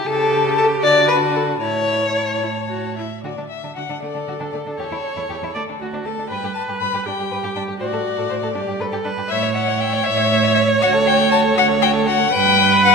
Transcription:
0.07 C#3 G4 A4 A5
0.57 A4
0.83 D3 F#4 D5 A5
1.08 B4
1.35 A4
1.61 A2 E4 C#5 A5
2.43 E4
2.70 F#4
2.97 E4 E5
3.24 D3 F#4 D5
3.38 D3 D4
3.50 E5
3.64 D3 D4
3.76 D3 F#4 F#5
3.89 D3 D4
4.02 D3 A3 A4 D5
4.15 D3 D4
4.28 D3 F#4
4.40 D3 D4
4.52 D3 A3 D5
4.66 D3 D4
4.78 E2 G4 A4 C#5
4.91 E2 E4
5.17 E2 E4
5.29 E2 G4
5.43 E2 E4
5.55 D2 A3 D5
5.68 D2 D4
5.80 D2 F#4
5.93 D2 D4
6.05 D2 A3 A4 A5
6.18 D2 D4
6.30 G2 B4 G5
6.43 G2 G4
6.55 A5
6.68 G2 G4
6.80 G2 B4 B5
6.93 G2 G4
7.06 G2 D4 G4 G5
7.18 G2 G4
7.31 G2 B4
7.43 G2 G4
7.55 G2 D4 G5
7.68 G2 G4
7.80 A2 F#4 C5 D5
7.93 A2 A4
8.17 A2 A4
8.30 A2 C5
8.42 A2 A4
8.54 G2 D4 G4
8.67 G2 G4
8.79 G2 A4 B4
8.92 G2 G4
9.05 G2 D4 B4
9.17 G2 G4
9.29 A2 C#5 E5
9.43 C#5
9.55 E5 F#5
9.68 C#5
9.80 E5 G5
9.93 C#5
10.04 A2 E5
10.17 C#5
10.30 E5
10.44 C#5
10.55 E5
10.68 C#5
10.81 D2 F#4 F#5
10.93 A4
11.06 F#4 G5
11.19 A4
11.30 F#4 A5
11.43 A4
11.56 D2 F#4 F#5
11.68 A4
11.80 F#4 G5
11.93 A4
12.06 F#4 F#5
12.19 A4
12.32 G2 B4 G5
12.85 F#5

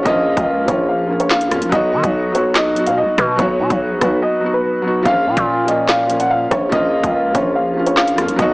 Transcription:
Already playing: F3 A#3 C#4 F4
0.03 A#1 F3 A#3 C#4 D#5, kick, closed hi-hat
0.08 F4
0.37 C#2, kick, closed hi-hat
0.65 A#1 F3 A#3 C#4 C#5, kick, closed hi-hat
0.71 F4
0.89 F5
1.07 F3 A#3 C#4
1.12 F4
1.20 C#5, closed hi-hat
1.30 F5, snare, clap
1.41 closed hi-hat
1.49 F2 F3 A#3 C#4, cross-stick, closed hi-hat
1.54 F4
1.62 A#1, closed hi-hat
1.69 B1 F#3 B3 D#4 D#5, kick, closed hi-hat
1.75 F#4
1.93 D#3
2.04 B1, kick, closed hi-hat
2.32 F#3 B3 D#4 C#5, closed hi-hat
2.38 F#4
2.55 D#5, snare, clap, closed hi-hat
2.74 F#3 B3 D#4, closed hi-hat
2.79 F#4
2.87 B2 F5, closed hi-hat
2.97 D#5
3.02 B1
3.18 B2 B4, kick, cross-stick, closed hi-hat
3.36 B1 F#3 B3 D#4 C#5, kick, closed hi-hat
3.42 F#4
3.60 B2
3.70 B1, kick, closed hi-hat
3.91 A#1
3.99 B1 F#3 B3 D#4 B4, kick, cross-stick, closed hi-hat
4.04 F#4
4.22 D#5
4.40 F#3 B3 D#4
4.46 F#4
4.54 B4
4.82 F#3 B3 D#4
4.88 F#4
5.03 A#1 F3 A#3 C#4 F5, kick, closed hi-hat
5.08 F4
5.26 A#2
5.37 A#2, kick, closed hi-hat
5.65 F3 A#3 C#4 D#5, closed hi-hat
5.71 F4
5.88 F5, snare, clap, closed hi-hat
6.07 F3 A#3 C#4, closed hi-hat
6.12 F4
6.20 F#5, closed hi-hat
6.30 F5
6.51 A#1 C#5, kick, cross-stick, closed hi-hat
6.69 A#1 F3 A#3 C#4 D#5, kick, closed hi-hat
6.75 F4
7.03 C#2, kick, closed hi-hat
7.32 A#1 F3 A#3 C#4 C#5, kick, closed hi-hat
7.37 F4
7.55 F5
7.74 F3 A#3 C#4
7.79 F4
7.87 C#5, closed hi-hat
7.97 F5, snare, clap
8.08 closed hi-hat
8.15 F2 F3 A#3 C#4, cross-stick, closed hi-hat
8.21 F4
8.28 A#1, closed hi-hat
8.36 B1 F#3 B3 D#4 D#5, kick, closed hi-hat
8.42 F#4

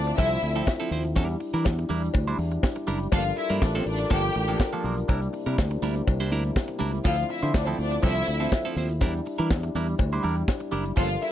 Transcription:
Already playing: D2 D3 F3 A3 C4 D4 E4 D5
0.07 muted clean electric guitar stroke, closed hi-hat
0.17 C2 F3 C4 E4 A4 E5, kick, closed hi-hat, cowbell
0.31 muted clean electric guitar stroke, closed hi-hat
0.42 D2, muted clean electric guitar stroke, open hi-hat
0.55 F3 C4 E4 A4, closed hi-hat
0.67 muted clean electric guitar stroke, kick, snare, cowbell
0.79 F3 C4 E4 A4, closed hi-hat
0.91 D#2 F3 C4 E4 C5, open hi-hat
1.05 muted clean electric guitar stroke, closed hi-hat
1.16 E2 G3 D4 E4 A#4, kick, closed hi-hat, cowbell
1.29 muted clean electric guitar stroke, closed hi-hat
1.40 muted clean electric guitar stroke, open hi-hat
1.54 E3 G3 D4 E4 A#4, closed hi-hat
1.65 E2, kick, snare, cowbell
1.78 muted clean electric guitar stroke, closed hi-hat
1.89 E2 G3 D4 E4 A#4, open hi-hat
2.03 muted clean electric guitar stroke, closed hi-hat
2.14 D2, muted clean electric guitar stroke, kick, closed hi-hat, cowbell
2.27 G3 D4 E4 C5, closed hi-hat
2.38 E2, muted clean electric guitar stroke, open hi-hat
2.51 muted clean electric guitar stroke, closed hi-hat
2.63 kick, snare, cowbell
2.75 muted clean electric guitar stroke, closed hi-hat
2.87 F#1 G3 D4 E4 A#4, open hi-hat
3.00 muted clean electric guitar stroke, closed hi-hat
3.12 G1 F3 A#3 D4 F4 A4 A#4 F5, kick, closed hi-hat, cowbell
3.25 muted clean electric guitar stroke, closed hi-hat
3.36 E4 E5, muted clean electric guitar stroke, open hi-hat
3.50 G2 F3 A#3 D4 A#4, closed hi-hat
3.62 A1 D4 D5, muted clean electric guitar stroke, kick, snare, cowbell
3.75 F3 A#3 C4 D4 A4 C5, closed hi-hat
3.86 A1 D4 D5, open hi-hat
3.99 muted clean electric guitar stroke, closed hi-hat
4.10 G1 F3 A#3 D4 G4 A4 G5, kick, closed hi-hat, cowbell
4.24 muted clean electric guitar stroke, closed hi-hat
4.35 A1, muted clean electric guitar stroke, open hi-hat
4.47 F3 A#3 D4 A4, closed hi-hat
4.59 muted clean electric guitar stroke, kick, snare, cowbell
4.72 F3 A#3 D4 A4, closed hi-hat
4.84 B1 F3 A#3 D4 A#4, open hi-hat
4.97 muted clean electric guitar stroke, closed hi-hat
5.08 C2 C3 G3 A#3 D4 E4 A#4, kick, closed hi-hat, cowbell
5.21 muted clean electric guitar stroke, closed hi-hat
5.33 muted clean electric guitar stroke, open hi-hat
5.46 C3 G3 D4 E4 A#4, closed hi-hat
5.58 D2, kick, snare, cowbell
5.71 muted clean electric guitar stroke, closed hi-hat
5.82 D2 G3 D4 E4 A#4, open hi-hat
5.96 muted clean electric guitar stroke, closed hi-hat
6.07 C2, muted clean electric guitar stroke, kick, closed hi-hat, cowbell
6.20 G3 D4 E4 C5, closed hi-hat
6.32 D2 G3 D4 E4 A#4, open hi-hat
6.44 muted clean electric guitar stroke, closed hi-hat
6.56 kick, snare, cowbell
6.68 muted clean electric guitar stroke, closed hi-hat
6.79 C#2 G3 D4 E4 A#4, open hi-hat
6.93 muted clean electric guitar stroke, closed hi-hat
7.04 D2 D3 F3 A3 C4 E4 F4 A4 F5, kick, closed hi-hat, cowbell
7.18 muted clean electric guitar stroke, closed hi-hat
7.29 E4 E5, muted clean electric guitar stroke, open hi-hat
7.43 D3 F3 C4 E4 C5, closed hi-hat
7.54 D2 D4 D5, muted clean electric guitar stroke, kick, snare, cowbell
7.67 F3 C4 E4 A4 C5, closed hi-hat
7.79 D2 D4 D5, muted clean electric guitar stroke, open hi-hat
7.91 muted clean electric guitar stroke, closed hi-hat
8.03 C2 F3 C4 E4 A4 E5, kick, closed hi-hat, cowbell
8.16 muted clean electric guitar stroke, closed hi-hat
8.27 D2, muted clean electric guitar stroke, open hi-hat
8.39 F3 C4 E4 A4, closed hi-hat
8.52 muted clean electric guitar stroke, kick, snare, cowbell
8.64 F3 C4 E4 A4, closed hi-hat
8.76 D#2 F3 C4 E4 C5, open hi-hat
8.90 muted clean electric guitar stroke, closed hi-hat
9.01 E2 G3 D4 E4 A#4, kick, closed hi-hat, cowbell
9.15 muted clean electric guitar stroke, closed hi-hat
9.25 muted clean electric guitar stroke, open hi-hat
9.38 E3 G3 D4 E4 A#4, closed hi-hat
9.50 E2, muted clean electric guitar stroke, kick, snare, cowbell
9.63 muted clean electric guitar stroke, closed hi-hat
9.75 E2 G3 D4 E4 A#4, open hi-hat
9.88 muted clean electric guitar stroke, closed hi-hat
9.98 D2, muted clean electric guitar stroke, kick, closed hi-hat, cowbell
10.12 G3 D4 E4 C5, closed hi-hat
10.23 E2 G3 D4 E4 A#4, open hi-hat
10.35 muted clean electric guitar stroke, closed hi-hat
10.48 muted clean electric guitar stroke, kick, snare, cowbell
10.60 muted clean electric guitar stroke, closed hi-hat
10.72 F#1 G3 D4 E4 A#4, open hi-hat
10.85 muted clean electric guitar stroke, closed hi-hat
10.96 G1 F3 A#3 D4 F4 A4 A#4 F5, kick, closed hi-hat, cowbell
11.10 muted clean electric guitar stroke, closed hi-hat
11.21 E4 E5, muted clean electric guitar stroke, open hi-hat

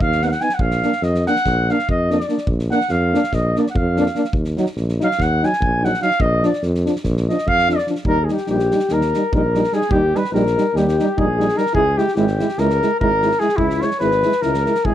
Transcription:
0.00 D#2 F5, kick
0.12 snare
0.22 B3 D#4 F#5, snare
0.28 F5
0.32 F#5, snare
0.40 B3 D#4 G#5, snare
0.49 snare
0.54 F#5
0.59 A#1 F5, kick
0.71 snare
0.83 A#3 D4, snare
0.92 snare
1.02 F2 D#5, snare
1.15 snare
1.26 A#3 D4 F#5, snare
1.36 snare
1.45 A#1, kick, snare
1.69 A#3 D4 F5, snare
1.79 snare
1.89 F2 D#5, kick
2.10 A#3 D4 D5, snare
2.21 snare
2.29 A#3 D4, snare
2.38 snare
2.47 A#1, kick
2.59 snare
2.71 A#3 D4 F#5, snare
2.81 snare
2.89 F2 F5, snare
3.13 A#3 D4, snare
3.24 snare
3.32 A#1 D#5, kick, snare
3.56 A#3 D4 D5, snare
3.67 F#5, snare
3.75 F2 F5, kick
3.97 A#3 D4, snare
4.06 snare
4.15 A#3 D4, snare
4.24 snare
4.33 D#2, kick
4.44 snare
4.57 F#3 D#4, snare
4.66 snare
4.76 A#1, snare
4.89 snare
5.00 F#3 D#4 F5, snare
5.11 snare
5.18 D#2 F#5, kick, snare
5.43 F#3 D#4 G#5, snare
5.53 snare
5.61 A#1, kick
5.83 F#3 D#4 F#5, snare
5.94 snare
6.02 F#3 D#4 F5, snare
6.11 snare
6.20 A#1 D#5, kick
6.43 F3 D4 D5, snare
6.53 snare
6.63 F2, snare
6.75 snare
6.86 F3 D4, snare
6.96 snare
7.04 A#1, kick, snare
7.17 snare
7.28 F3 D4 D#5, snare
7.38 snare
7.46 F2 F5, kick
7.59 snare
7.68 F3 D4 D5, snare
7.79 snare
7.87 F3 D4, snare
7.96 snare
8.05 D#2 G3 D#4 A#4, kick
8.23 G#4
8.29 G3 D#4 G4, snare
8.37 snare
8.47 A#1 G3 D#4 G4, snare
8.59 snare
8.71 G3 D#4, snare
8.79 snare
8.89 D#2 G3 D#4 A#4, snare
8.93 A#4
9.01 snare
9.14 G3 D#4, snare
9.32 A#1 G3 D#4 A#4, kick
9.37 A#4
9.55 G3 D#4, snare
9.64 snare
9.72 G3 D#4 G#4, snare
9.81 snare
9.89 D#2 G3 D#4 G4, kick
10.14 G3 D#4 B4, snare
10.24 snare
10.32 A#1 G3 D#4 A#4, snare
10.47 snare
10.57 G3 D#4, snare
10.74 D#2 G3 D#4 G4, snare
10.78 G4
10.88 snare
10.98 G3 D#4, snare
11.17 A#1 G3 D#4 G#4, kick
11.38 G3 D#4, snare
11.49 snare
11.55 G3 D#4 A#4, snare
11.60 A#4
11.66 snare
11.73 C#2 G#3 E4 G#4, kick
11.97 G#3 E4 G4, snare
12.08 snare
12.16 G#1 G#3 E4 G4, snare
12.27 snare
12.40 G#3 E4, snare
12.49 snare
12.58 C#2 G#3 E4 A#4, snare
12.70 snare
12.81 G#3 E4, snare
13.00 G#1 G#3 E4 A#4, kick
13.22 G#3 E4, snare
13.31 snare
13.39 G#3 E4 G#4, snare
13.49 snare
13.56 C#2 G#3 E4, kick
13.62 E4
13.70 snare
13.81 G#3 E4 C#5, snare
13.91 snare
13.99 G#1 G#3 E4 B4, snare
14.11 snare
14.23 G#3 E4, snare
14.32 snare
14.41 C#2 G#3 E4 A#4, snare
14.54 snare
14.66 G#3 E4, snare
14.75 snare
14.85 G#1 G#3 E4 G#4, kick

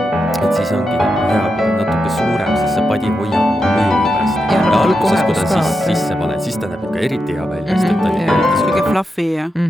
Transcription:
Already playing: F#5
0.00 D5
0.12 E2 G#3
0.28 C5 E5
0.41 G#3 B3 D4 B4 D5
0.56 C5 E5
0.70 B2
0.86 D5 F#5
1.00 G#1 G#2 E5 G#5
1.16 D5 F#5
1.29 A2 C#4 E5 G5
1.59 G3 A3 C#4 C#5 E5
1.87 E2
2.17 G3 A3 C#4 E5 G5
2.46 D2 F#3 D5 F#5
2.75 A3 C4 D4
3.03 A2
3.32 A3 C4 D4 F#5 A5
3.62 G2 B3 D5 G5
3.78 F#5 A5
3.91 G3 B3 D4 G5 B5
4.05 F#5 A5
4.20 D2
4.36 E5 G5
4.49 G#1 G#2 E5 G5
4.63 G5 B5
4.78 A2 C#4
4.93 F#5 A5
5.07 G3 A3 C#4 E5 G5
5.22 C#5 E5
5.36 E2
5.51 E5 G5
5.65 G3 A3 C#4 D5 F#5
5.81 C#5 E5
5.94 D3 F#4 D5 F#5
6.23 F#3 A3 D4
6.53 A2
6.82 F#3 A3 D4
7.11 D3 F#4
7.41 F#3 A3 D4
7.70 A2 F#4 F#5
7.86 G4 G5
7.99 F#3 A3 D4 A4 A5
8.28 G1 G2 B4 B5
8.43 C5 C6
8.57 G3 B3 D4
8.72 D5 D6
8.86 D2 D3

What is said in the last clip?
Et siis ongi nagu hea, kui ta on natuke suurem, siis see padi hoiab oma kuju jube hästi. Ja ja natuke alguses, kui ta ka, siis vaata. sisse paned, siis ta näeb ikka eriti hea välja mm, -hmm, sest et ta on Mhm, ikka jaa. eriti siuke fluffy ja Mhm.